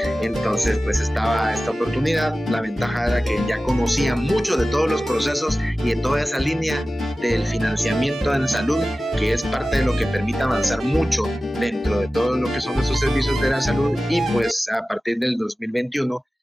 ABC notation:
X:1
M:3/4
L:1/8
Q:"Swing" 1/4=198
K:Dm
V:1 name="Violin"
z6 | z2 B A G F- | F D4 z | z6 |
z6 | z6 | z6 | z4 A B |
c E A d e d | c d _e =e f e | d3 e f _e | d G B d c G |
z6 | z4 f g | a c' d' =b c' a | _a c f a g f |]
V:2 name="Steel-string acoustic guitar"
c d c B A2 | F4 z2 | z6 | z2 _A c3 |
^c A B G A G | F2 G A3 | z6 | z6 |
z6 | z6 | z6 | z6 |
z6 | z6 | z6 | z6 |]
V:3 name="Steel-string acoustic guitar"
[D,G,B,DG] z [D,G,B,DG] [B,DG] [D,G,B,DG] [B,DG] | [D,A,DFA] z [D,A,DFA] [DFA] [D,A,DFA] [DFA] | [D,A,DFA] z [D,A,DFA] [DFA] [D,A,DFA] [DFA] | [F,_A,DFB] z [F,A,DFB] [DFB] [F,A,DFB] [DFB] |
[^C,E,A,^CG] z [C,E,A,CG] [A,CG] [C,E,A,CG] [A,CG] | [D,A,DFA] z [D,A,DFA] [DFA] [D,A,DFA] [DFA] | [D,A,DFA] z [D,A,DFA] [DFA] [D,A,DFA] [DFA] | [D,A,DFA] z [D,A,DFA] [DFA] [D,A,DFA] [DFA] |
[D,A,DFA] z [D,A,DFA] [DFA] [D,A,DFA] [DFA] | [D,A,DFA] z [D,A,DFA] [DFA] [D,A,DFA] [DFA] | [D,A,DFA] z [D,A,DFA] [DFA] [D,A,DFA] [DFA] | [D,G,B,DG] z [D,G,B,DG] [B,DG] [D,G,B,DG] [B,DG] |
[D,G,B,DG] z [D,G,B,DG] [B,DG] [D,G,B,DG] [B,DG] | [D,A,DFA] z [D,A,DFA] [DFA] [D,A,DFA] [DFA] | [D,A,DFA] z [D,A,DFA] [DFA] [D,A,DFA] [DFA] | [F,_A,DFB] z [F,A,DFB] [DFB] [F,A,DFB] [DFB] |]
V:4 name="Steel-string acoustic guitar"
[D,G,B,DG] z [D,G,B,DG] z [D,G,B,DG] z | [D,A,DFA] z [D,A,DFA] z [D,A,DFA] z | [D,A,DFA] z [D,A,DFA] z [D,A,DFA] z | [D,F,B,D_A] z [D,F,B,DA] z [D,F,B,DA] z |
[E,G,^CEA] z [E,G,CEA] z [E,G,CEA] z | [D,A,DFA] z [D,A,DFA] z [D,A,DFA] z | [D,A,DFA] z [D,A,DFA] z [D,A,DFA] z | [D,A,DFA] z [D,A,DFA] z [D,A,DFA] z |
[D,A,DFA] z [D,A,DFA] z [D,A,DFA] z | [D,A,DFA] z [D,A,DFA] z [D,A,DFA] z | [D,A,DFA] z [D,A,DFA] z [D,A,DFA] z | [D,G,B,DG] z [D,G,B,DG] z [D,G,B,DG] z |
[D,G,B,DG] z [D,G,B,DG] z [D,G,B,DG] z | [D,A,DFA] z [D,A,DFA] z [D,A,DFA] z | [D,A,DFA] z [D,A,DFA] z [D,A,DFA] z | [D,F,B,D_A] z [D,F,B,DA] z [D,F,B,DA] z |]
V:5 name="Upright bass" clef=bass
D,,2 B,,,2 C,,2 | D,,6 | A,,,6 | B,,,2 C,,2 B,,,2 |
A,,,6 | D,,6 | A,,,6 | D,,6 |
A,,,6 | D,,6 | A,,,2 B,,,2 A,,,2 | G,,,6 |
D,,6 | D,,6 | A,,,6 | B,,,6 |]